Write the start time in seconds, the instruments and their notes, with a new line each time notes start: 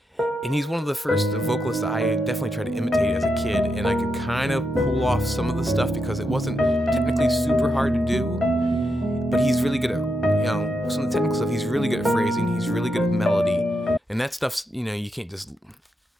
0.19 grand piano A#4
1.09 felt piano G#2, grand piano B4
1.41 felt piano D#3
1.72 felt piano D#4
2.01 felt piano D#3, grand piano C#5
2.63 felt piano B3
2.92 felt piano D#2, grand piano D#5
3.22 felt piano A#2, grand piano E5
3.54 felt piano G3, grand piano D#5
3.85 felt piano A#2, grand piano A#4
4.46 felt piano D#3
4.75 felt piano C#2, grand piano B4
5.06 felt piano G#2
5.37 felt piano E3
5.67 felt piano G#2, grand piano C#5
6.28 felt piano C#3
6.59 felt piano D#2, grand piano D#5
6.87 felt piano B2, grand piano E5
7.19 felt piano B3, grand piano D#5
7.49 felt piano D#2, grand piano D#5
7.81 felt piano A#2
8.12 felt piano G3
8.41 felt piano E2, grand piano E5
8.72 felt piano B2
9.01 felt piano G#3
9.31 felt piano B2, grand piano D#5
9.93 felt piano D#3
10.23 felt piano G#2, grand piano D#5
10.53 felt piano D#3
10.83 felt piano B3
11.14 felt piano D#3, grand piano G#4
11.75 felt piano G#3
12.05 felt piano A#2, grand piano A#4
12.37 felt piano F3
12.66 felt piano D4
12.96 felt piano F3, grand piano C5
13.26 grand piano D5
13.57 felt piano A#3
13.87 felt piano D#2, grand piano D#5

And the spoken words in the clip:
And he's one of the first vocalists I definitely tried to imitate as a kid, and I could kind of pull off some of the stuff because it wasn't technically super hard to do. But he's really good at you know some of the technical stuff. He's really good at phrasing. He's really good at melody, and that stuff's you know you can't just